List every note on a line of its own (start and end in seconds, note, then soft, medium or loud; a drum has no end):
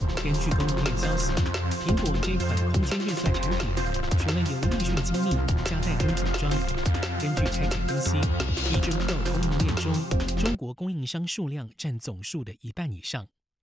0.00 0.50 D#1 loud
0.00 10.55 C3 medium
0.00 10.55 F3 medium
0.00 8.70 F4 medium
0.00 3.23 C5 medium
0.09 snare soft
0.17 snare loud
0.17 closed hi-hat medium
0.34 closed hi-hat medium
0.34 open hi-hat medium
0.34 shaker medium
0.51 1.36 F1 loud
0.51 1.01 C4 medium
0.51 1.01 F4 medium
0.51 1.01 C5 medium
0.51 kick loud
0.51 closed hi-hat medium
0.60 snare soft
0.60 closed hi-hat soft
0.69 closed hi-hat medium
0.69 shaker medium
0.77 snare medium
0.86 snare loud
0.86 closed hi-hat medium
1.03 1.12 C4 loud
1.03 1.12 F4 medium
1.03 1.12 C5 loud
1.03 snare soft
1.03 closed hi-hat medium
1.03 open hi-hat medium
1.03 shaker medium
1.11 shaker soft
1.20 closed hi-hat medium
1.29 snare soft
1.37 1.70 F2 loud
1.37 kick loud
1.37 snare loud
1.37 closed hi-hat medium
1.37 shaker medium
1.46 snare soft
1.54 snare soft
1.54 snare loud
1.54 closed hi-hat medium
1.71 closed hi-hat medium
1.71 open hi-hat medium
1.71 shaker medium
1.80 snare soft
1.89 2.39 F1 medium
1.89 2.03 C4 medium
1.89 2.03 F4 medium
1.89 2.03 C5 medium
1.89 kick loud
1.89 closed hi-hat loud
1.89 closed hi-hat medium
1.97 snare medium
1.97 snare soft
2.06 closed hi-hat medium
2.06 shaker medium
2.14 snare soft
2.23 snare loud
2.23 closed hi-hat medium
2.23 shaker soft
2.40 2.90 F2 loud
2.40 2.55 C4 medium
2.40 2.55 F4 medium
2.40 2.55 C5 loud
2.40 closed hi-hat medium
2.40 open hi-hat medium
2.40 shaker medium
2.49 shaker soft
2.57 closed hi-hat medium
2.74 kick loud
2.74 closed hi-hat medium
2.74 shaker medium
2.83 snare medium
2.91 snare loud
2.91 closed hi-hat medium
3.00 snare loud
3.00 closed hi-hat medium
3.08 snare loud
3.08 closed hi-hat medium
3.08 open hi-hat medium
3.08 shaker medium
3.17 snare loud
3.17 closed hi-hat medium
3.26 4.10 F1 loud
3.26 3.75 C4 medium
3.26 3.75 F4 medium
3.26 3.75 C5 medium
3.26 8.72 F5 medium
3.26 kick loud
3.26 closed hi-hat loud
3.26 closed hi-hat medium
3.34 snare soft
3.34 closed hi-hat soft
3.43 closed hi-hat medium
3.43 shaker medium
3.51 snare medium
3.60 snare loud
3.60 closed hi-hat medium
3.77 3.86 C4 loud
3.77 3.86 F4 medium
3.77 3.86 C5 loud
3.77 snare soft
3.77 closed hi-hat medium
3.77 open hi-hat medium
3.77 shaker medium
3.86 shaker soft
3.94 closed hi-hat medium
4.03 snare soft
4.11 4.44 F2 loud
4.11 kick loud
4.11 closed hi-hat medium
4.11 shaker medium
4.20 snare soft
4.28 snare loud
4.28 closed hi-hat medium
4.46 closed hi-hat medium
4.46 open hi-hat medium
4.46 shaker medium
4.63 5.13 F1 medium
4.63 4.77 C4 medium
4.63 4.77 F4 medium
4.63 4.77 C5 medium
4.63 kick loud
4.63 closed hi-hat medium
4.71 snare medium
4.71 snare soft
4.80 closed hi-hat medium
4.80 shaker medium
4.88 snare soft
4.97 snare loud
4.97 closed hi-hat medium
5.14 5.29 C4 medium
5.14 5.29 F4 medium
5.14 5.29 C5 loud
5.14 closed hi-hat medium
5.14 open hi-hat medium
5.14 shaker medium
5.23 shaker soft
5.31 5.47 C2 medium
5.31 closed hi-hat medium
5.48 5.99 D#1 loud
5.48 kick loud
5.48 closed hi-hat medium
5.48 shaker medium
5.57 snare soft
5.66 snare loud
5.66 closed hi-hat medium
5.83 closed hi-hat medium
5.83 open hi-hat medium
5.83 shaker medium
6.00 6.84 F1 loud
6.00 6.49 C4 medium
6.00 6.49 F4 medium
6.00 6.49 C5 medium
6.00 kick loud
6.00 closed hi-hat loud
6.00 closed hi-hat medium
6.08 snare soft
6.08 closed hi-hat soft
6.17 closed hi-hat medium
6.17 closed hi-hat loud
6.17 shaker medium
6.26 snare medium
6.34 snare loud
6.34 closed hi-hat medium
6.51 6.61 C4 loud
6.51 6.61 F4 medium
6.51 6.61 C5 loud
6.51 snare soft
6.51 closed hi-hat medium
6.51 open hi-hat medium
6.51 shaker medium
6.60 shaker soft
6.68 closed hi-hat medium
6.77 snare soft
6.86 7.19 F2 medium
6.86 kick loud
6.86 closed hi-hat medium
6.86 shaker medium
6.94 snare soft
7.03 snare loud
7.03 closed hi-hat medium
7.20 closed hi-hat medium
7.20 open hi-hat medium
7.20 shaker medium
7.37 7.87 F1 loud
7.37 7.52 C4 medium
7.37 7.52 F4 medium
7.37 7.52 C5 medium
7.37 kick loud
7.37 closed hi-hat medium
7.46 snare medium
7.46 snare soft
7.54 closed hi-hat medium
7.54 closed hi-hat loud
7.54 shaker medium
7.63 snare soft
7.71 snare loud
7.71 closed hi-hat medium
7.71 shaker soft
7.88 8.03 C4 medium
7.88 8.03 F4 medium
7.88 8.03 C5 loud
7.88 closed hi-hat medium
7.88 open hi-hat medium
7.88 shaker medium
7.97 shaker soft
8.06 8.39 F2 medium
8.06 closed hi-hat medium
8.06 reverse cymbal medium
8.23 kick loud
8.23 closed hi-hat medium
8.23 shaker medium
8.40 8.73 C2 medium
8.40 snare loud
8.40 closed hi-hat medium
8.48 kick medium
8.57 snare loud
8.57 closed hi-hat medium
8.57 open hi-hat medium
8.57 shaker medium
8.66 snare loud
8.66 closed hi-hat medium
8.74 9.34 F1 loud
8.74 9.24 C4 medium
8.74 9.24 F4 medium
8.74 10.55 G4 medium
8.74 10.55 C5 medium
8.74 9.24 C5 medium
8.74 kick loud
8.74 closed hi-hat medium
8.83 snare soft
8.83 closed hi-hat soft
8.91 closed hi-hat medium
8.91 closed hi-hat loud
8.91 shaker medium
9.00 snare medium
9.08 snare loud
9.08 closed hi-hat medium
9.26 9.35 C4 loud
9.26 9.35 F4 medium
9.26 9.35 C5 loud
9.26 snare soft
9.26 closed hi-hat medium
9.26 open hi-hat medium
9.26 shaker medium
9.34 9.59 E1 loud
9.34 shaker soft
9.43 closed hi-hat medium
9.51 snare soft
9.60 9.93 F2 loud
9.60 kick loud
9.60 closed hi-hat medium
9.60 closed hi-hat loud
9.60 shaker medium
9.68 snare soft
9.77 snare loud
9.77 closed hi-hat medium
9.94 closed hi-hat medium
9.94 open hi-hat medium
9.94 shaker medium
10.11 10.55 F1 medium
10.11 10.26 C4 medium
10.11 10.26 F4 medium
10.11 10.26 C5 medium
10.11 kick loud
10.11 closed hi-hat medium
10.20 snare medium
10.20 snare soft
10.28 closed hi-hat medium
10.28 closed hi-hat loud
10.28 shaker medium
10.37 snare soft
10.46 snare loud
10.46 closed hi-hat medium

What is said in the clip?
根据供应链消息，苹果这款空间运算产品除了由立讯精密独家代工组装，根据拆解分析，Vision Pro 供应链中中国供应商数量占总数的一半以上。